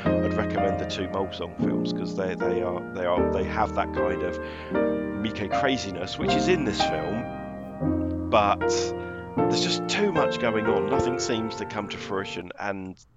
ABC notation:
X:1
M:4/4
L:1/8
Q:"Swing" 1/4=77
K:Bb
V:1 name="Grand piano"
[ce] [df]2 z3 [FB]2 | [EA]2 [Gc]2 [Bd]2 [df]2 | [cf] [eg]2 z3 [FB]2 | [FA]2 [Ac] [GB] [FA]4 |]
V:2 name="Grand piano" clef=bass
[F,,F,_A,E]4 [B,,F,A,D]4 | [E,,E,G,d]4 [G,B,E]4 | [C,,C,B,E]4 [F,,F,CE]4 | [B,,F,B,D]8 |]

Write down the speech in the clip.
I'd recommend the two Mole Song films because they they are they are they have that kind of Miike craziness, which is in this film, but there's just too much going on. Nothing seems to come to fruition, and